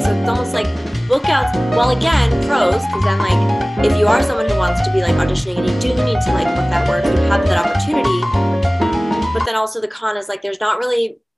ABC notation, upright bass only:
X:1
M:4/4
L:1/8
Q:"Swing" 1/4=203
K:Ebmix
V:1 name="Upright bass" clef=bass
G,,2 F,,2 E,,2 B,,, z | A,,,2 B,,,2 C,,2 (3D,, C,, A,,, | E,,2 F,,2 G,,2 A,,2 | B,,2 F,,2 E,, z B,,,2 |
A,,,2 _G,,,2 B,,,2 A,,, z | =A,,,2 _C,, z =C,,2 (3=D,, C,, A,,, | E,,2 F,, z G,, z B,,2 | G,,2 F,,2 =E,,2 ^D,,2 |]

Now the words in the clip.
So it's almost like bookouts. Well, again, pros, because then like if you are someone who wants to be like auditioning and you do need to like book that work, you have that opportunity. But then also the con is like there's not really